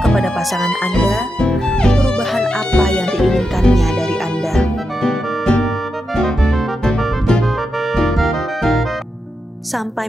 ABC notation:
X:1
M:4/4
L:1/16
Q:1/4=133
K:G
V:1 name="Violin"
^g4 b2 c'2 b4 z2 a2 | d4 e2 f4- f d c2 B2- | B12 z4 | [K:Gm] z16 |
z16 |]
V:2 name="Bandoneon"
z16 | z16 | z8 z2 [eg] [df]3 [_Bd]2- | [K:Gm] [Bd]4 (3[Be]2 [df]2 [ce]2 (3[Ad]2 [Ac]2 [GB]2 (3[Ac]2 [Bd]2 [Ac]2 |
(3[FB]2 [_Ac]2 [Bd]2 [Bd]4 (3[Bf]2 [ce]2 [eg]2 [Bf]2 [ce] z |]
V:3 name="String section"
[^G,DE]2 z6 [A,CE]2 z2 [A,CE]2 z2 | [A,B,G]2 z6 [CDF]2 z2 [CDF]2 z2 | [A,B,G]2 z6 [A,B,G]2 z2 [A,B,G]2 z2 | [K:Gm] [B,DG]2 z4 [B,DG]2 [A,D^F]2 z2 [A,DF]2 z2 |
[B,D_A]2 z4 [B,DA]2 [EFG]2 z2 [EFG]2 z2 |]
V:4 name="Nylon-string guitar"
[B,,D,^G,B,E]2 z6 [E,A,CE]2 z2 [E,A,CE]2 z2 | [D,G,B,G]2 z6 [D,A,CF]2 z2 [D,A,CF]2 z2 | [D,G,B,G]2 z6 [D,G,B,G]2 z2 [D,G,B,G]2 z2 | [K:Gm] [D,G,B,DG]2 z4 [D,A,D^F]2 z4 [D,A,DF]2 z2 |
[F,_A,DF]2 z4 [E,G,EF]2 z4 [E,G,EF]2 z2 |]
V:5 name="Upright bass" clef=bass
E,,3/2 z6 z/2 A,,,3/2 z2 z/2 E,,,3/2 z E,,,/2 =F,,,/2 ^F,,,/2 | G,,,3/2 z6 z/2 D,,3/2 z2 z/2 A,,,3/2 z E,,,/2 =F,,,/2 ^F,,,/2 | G,,,3/2 z6 z/2 D,,3/2 z6 z/2 | [K:Gm] G,,,3/2 z4 z/2 D,,3/2 z/2 D,,3/2 z2 z/2 A,,,3/2 z G,,,/2 _A,,,/2 =A,,,/2 |
B,,,3/2 z4 z/2 F,,,3/2 z/2 E,,3/2 z2 z/2 B,,,3/2 z2 z/2 |]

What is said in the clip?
kepada pasangan Anda perubahan apa yang diinginkannya dari Anda. Sampai